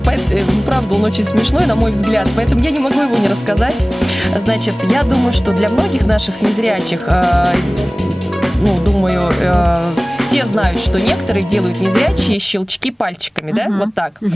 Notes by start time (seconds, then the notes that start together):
Already playing: C#2 C#4
0.04 C#3 E4 B4, kick, closed hi-hat
0.16 F#3, snare, closed hi-hat
0.27 C#3, kick, closed hi-hat
0.38 snare, closed hi-hat
0.48 C#2, snare, closed hi-hat
0.61 closed hi-hat
0.71 C#2 C#3, snare, closed hi-hat
0.83 closed hi-hat
0.93 F#2, closed hi-hat
1.05 closed hi-hat
1.15 closed hi-hat
1.26 C#5, closed hi-hat
1.37 C#3 C#5, snare, closed hi-hat
1.48 B2, kick, closed hi-hat
1.59 C#2, snare, closed hi-hat
1.71 E3, closed hi-hat
1.80 C#3, kick, closed hi-hat
1.93 F#3, closed hi-hat
2.03 C#3 E5, closed hi-hat
2.15 E5, closed hi-hat
2.25 C#2, snare, closed hi-hat
2.37 closed hi-hat
2.47 C#2 C#3, kick, closed hi-hat
2.59 kick, closed hi-hat
2.69 closed hi-hat, open hi-hat
2.81 closed hi-hat
2.91 G#5, snare, closed hi-hat
3.03 closed hi-hat
3.13 C#3, snare, closed hi-hat
3.24 B2, snare, closed hi-hat
3.35 closed hi-hat
3.47 E3, closed hi-hat
3.57 F#3 A#4, kick, closed hi-hat
3.69 A#3, snare, closed hi-hat
3.79 F#3, kick, closed hi-hat
3.91 snare, closed hi-hat
4.01 F#2, snare, closed hi-hat
4.13 closed hi-hat
4.24 F#2 F#3, snare, closed hi-hat
4.35 closed hi-hat
4.46 A#2, closed hi-hat
4.58 closed hi-hat
4.68 closed hi-hat
4.79 C#5, closed hi-hat
4.89 F#3 C#5, snare, closed hi-hat
5.01 E3, kick, closed hi-hat
5.12 F#2, snare, closed hi-hat
5.23 A#3, closed hi-hat
5.34 F#3, kick, closed hi-hat
5.45 A#3 A#4, closed hi-hat
5.56 F#3, closed hi-hat
5.68 closed hi-hat
5.78 F#2, snare, closed hi-hat
5.90 closed hi-hat
6.00 F#2 F#3, kick, closed hi-hat
6.11 kick, closed hi-hat
6.23 closed hi-hat, open hi-hat
6.34 closed hi-hat
6.44 snare, closed hi-hat
6.56 closed hi-hat
6.66 F#3, closed hi-hat
6.78 E3, snare, closed hi-hat
6.89 closed hi-hat
7.00 A#3, closed hi-hat
7.10 C#3 C#4 B4, kick, closed hi-hat
7.22 F#3, snare, closed hi-hat
7.33 C#3, kick, closed hi-hat
7.44 snare, closed hi-hat
7.54 C#2, snare, clap, closed hi-hat
7.67 closed hi-hat
7.76 C#2 G#3, snare, closed hi-hat
7.89 closed hi-hat
7.98 F#2, closed hi-hat
8.11 closed hi-hat
8.21 closed hi-hat
8.32 C#5, closed hi-hat
8.42 C#3 C#5, snare, clap, closed hi-hat
8.54 B2, kick, closed hi-hat
8.65 C#2, snare, closed hi-hat
8.77 E3, closed hi-hat
8.87 C#3 A#4, kick, closed hi-hat
8.99 F#3, closed hi-hat
9.09 C#3 E5, closed hi-hat
9.20 E5, closed hi-hat
9.31 C#2, snare, clap, closed hi-hat
9.43 closed hi-hat
9.53 C#2 G#3, kick, closed hi-hat
9.65 kick, closed hi-hat
9.75 closed hi-hat, open hi-hat
9.87 closed hi-hat
9.97 G#5, snare, closed hi-hat
10.09 closed hi-hat
10.19 C#3, snare, clap, closed hi-hat
10.31 B2, snare, closed hi-hat
10.42 closed hi-hat
10.53 E3, closed hi-hat
10.64 F#3 E4, kick, closed hi-hat
10.75 A#3, snare, closed hi-hat
10.86 F#3, kick, closed hi-hat
10.97 snare, closed hi-hat
11.07 F#2, snare, clap, closed hi-hat
11.20 closed hi-hat
11.30 F#2 C#4
11.42 closed hi-hat
11.52 A#2, closed hi-hat
11.63 closed hi-hat
11.74 closed hi-hat
11.85 C#5, closed hi-hat
11.95 F#3 C#5, snare, clap, closed hi-hat
12.08 E3, kick, closed hi-hat
12.18 F#2, snare, closed hi-hat
12.30 A#3, closed hi-hat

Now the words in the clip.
Поэт- э, ну, правда, он очень смешной, на мой взгляд, поэтому я не могу его не рассказать. Значит, я думаю, что для многих наших незрячих, э, ну, думаю, э, все знают, что некоторые делают незрячие щелчки пальчиками, да, вот так,